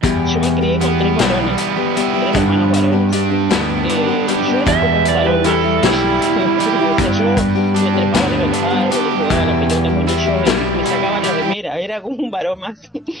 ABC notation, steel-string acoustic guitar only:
X:1
M:6/8
L:1/16
Q:3/8=52
K:Em
V:1 name="Steel-string acoustic guitar"
[E,,B,,E,G,B,G]3 [E,G,B,G] [E,G,B,G] [E,G,B,G] [E,,B,,E,G,B,G]3 [E,G,B,G] [E,G,B,G] [E,G,B,G] | [G,,D,G,B,DG]3 [G,B,DG] [G,B,DG] [G,B,DG] [G,,D,G,B,DG]3 [G,B,DG] [G,B,DG] [G,B,DG] | [E,,B,,E,G,EG]3 [E,G,EG] [E,G,EG] [E,G,EG] [E,,B,,E,G,EG]3 [E,G,EG] [E,G,EG] [E,G,EG] | [G,,D,G,B,DG]3 [G,B,DG] [G,B,DG] [G,B,DG] [G,,D,G,B,DG]3 [G,B,DG] [G,B,DG] [G,B,DG] |
[E,,B,,E,G,EG]3 [E,G,EG] [E,G,EG] [E,G,EG] [E,,B,,E,G,EG]3 [E,G,EG] [E,G,EG] [E,G,EG] |]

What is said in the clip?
yo me crié con tres varones, tres hermanos varones. Eh, y yo era como un varón más. o sea, yo me trepaba arriba de los árboles, jugaba la pelota con ellos y me sacaba la remera, era como un varón más.